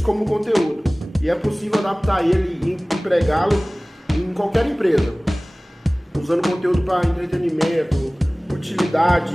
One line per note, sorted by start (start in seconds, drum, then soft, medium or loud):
0.27 closed hi-hat medium
0.27 high conga medium
0.43 closed hi-hat medium
0.56 snare loud
0.56 clap medium
0.56 closed hi-hat medium
0.56 muted conga soft
0.86 kick medium
0.86 open hi-hat medium
0.86 muted conga soft
0.86 high conga medium
0.86 low conga medium
1.01 closed hi-hat medium
1.01 low conga medium
1.15 kick loud
1.15 closed hi-hat medium
1.15 muted conga soft
1.44 closed hi-hat medium
1.44 muted conga soft
1.44 high conga medium
1.60 closed hi-hat medium
1.74 snare loud
1.74 clap medium
1.74 closed hi-hat medium
2.03 kick medium
2.03 closed hi-hat medium
2.03 low conga medium
2.19 closed hi-hat medium
2.32 kick loud
2.32 closed hi-hat medium
2.32 muted conga soft
2.62 closed hi-hat medium
2.62 muted conga soft
2.62 high conga medium
2.79 closed hi-hat medium
2.91 snare loud
2.91 clap medium
2.91 closed hi-hat medium
2.91 muted conga soft
3.21 kick loud
3.21 open hi-hat medium
3.21 high conga medium
3.21 low conga medium
3.36 closed hi-hat medium
3.36 low conga medium
3.50 kick loud
3.50 snare medium
3.50 crash medium
4.09 kick loud
4.09 snare loud
4.54 kick loud
4.54 snare loud
4.98 kick loud
4.98 snare loud
5.27 kick medium
5.27 snare loud
5.27 crash medium
5.86 kick loud
5.86 closed hi-hat medium
6.15 closed hi-hat medium
6.15 high conga medium
6.31 closed hi-hat medium
6.44 snare loud
6.44 clap medium
6.44 closed hi-hat medium
6.44 muted conga soft
6.74 kick medium
6.74 closed hi-hat medium
6.74 muted conga soft
6.74 low conga medium
6.89 closed hi-hat medium
7.03 kick loud
7.03 closed hi-hat medium
7.32 closed hi-hat medium
7.32 muted conga soft
7.32 high conga medium
7.49 closed hi-hat medium
7.62 snare loud
7.62 clap medium
7.62 closed hi-hat medium
7.62 muted conga soft
7.91 kick medium
7.91 open hi-hat medium
7.91 muted conga soft
7.91 high conga medium
7.91 low conga medium
8.07 closed hi-hat medium
8.21 kick loud
8.21 closed hi-hat medium
8.21 muted conga soft
8.50 closed hi-hat medium
8.50 high conga medium
8.66 closed hi-hat medium
8.79 snare loud
8.79 clap medium
8.79 closed hi-hat medium
8.79 muted conga soft
9.09 kick medium
9.09 closed hi-hat medium
9.09 muted conga soft
9.09 low conga medium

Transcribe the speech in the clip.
como conteúdo. E é possível adaptar ele e empregá-lo em qualquer empresa, usando conteúdo para entretenimento, utilidade